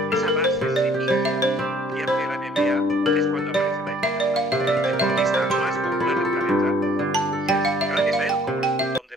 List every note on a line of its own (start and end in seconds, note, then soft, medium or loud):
0.00 0.66 G2 medium
0.00 0.66 D3 medium
0.00 0.66 G3 medium
0.00 0.19 A4 medium
0.00 0.13 A#4 medium
0.00 1.07 D5 medium
0.12 2.05 A#3 medium
0.12 0.29 A4 medium
0.28 0.43 A#4 medium
0.44 0.75 C5 medium
0.61 2.61 C3 medium
0.76 1.10 D5 medium
0.94 1.58 G4 medium
1.08 2.61 G3 medium
1.08 1.24 C5 medium
1.25 1.42 E5 loud
1.42 3.10 D4 medium
1.42 1.73 C5 medium
1.59 3.39 C4 medium
1.59 1.91 G4 medium
1.92 3.33 G4 medium
2.08 3.64 E4 medium
2.08 2.53 C5 medium
2.56 4.57 G2 medium
2.56 3.07 D5 medium
2.90 3.54 D5 medium
3.06 4.57 D3 medium
3.06 3.56 A#4 medium
3.39 4.09 A4 medium
3.54 4.57 G3 medium
3.54 4.00 D5 medium
3.54 3.86 D5 medium
3.87 4.60 D5 medium
4.03 5.48 A#3 medium
4.03 4.20 E5 loud
4.20 4.37 D5 medium
4.36 4.53 F5 medium
4.52 6.54 C3 medium
4.52 4.67 E5 medium
4.60 5.09 D5 medium
4.67 4.83 D5 medium
4.67 5.17 E5 medium
4.77 5.23 F5 medium
4.84 5.00 C5 medium
4.84 5.78 G5 medium
4.93 5.33 A#4 medium
5.00 6.54 G3 medium
5.00 5.25 C5 medium
5.00 5.16 E5 medium
5.09 6.20 D5 medium
5.17 5.35 D5 medium
5.17 5.90 E5 medium
5.25 6.44 C5 medium
5.33 5.58 A#4 medium
5.33 5.51 C5 medium
5.42 5.64 A4 medium
5.50 7.30 C4 medium
5.50 5.75 G4 medium
5.50 5.97 C6 medium
5.58 5.91 A#4 medium
5.67 5.98 A4 medium
5.75 6.08 G4 medium
5.84 6.06 F4 medium
5.92 6.31 A#4 medium
6.00 6.47 E4 medium
6.00 6.24 A4 medium
6.08 6.32 G4 medium
6.16 6.40 F4 medium
6.25 7.32 A4 medium
6.33 7.74 G4 medium
6.41 7.92 F4 medium
6.49 8.52 G2 medium
6.82 7.48 D5 medium
6.99 8.52 D3 medium
7.14 7.49 A5 loud
7.33 8.04 A4 medium
7.49 8.52 G3 medium
7.49 7.81 D5 medium
7.49 7.65 G5 loud
7.65 7.82 F5 medium
7.81 8.92 D5 medium
7.81 7.98 E5 medium
7.97 8.98 A#3 medium
7.97 8.13 D5 medium
8.13 8.29 F5 medium
8.29 8.45 G5 medium
8.47 8.98 C3 medium
8.63 8.81 G5 medium
8.79 8.98 G4 medium
8.79 8.97 E5 medium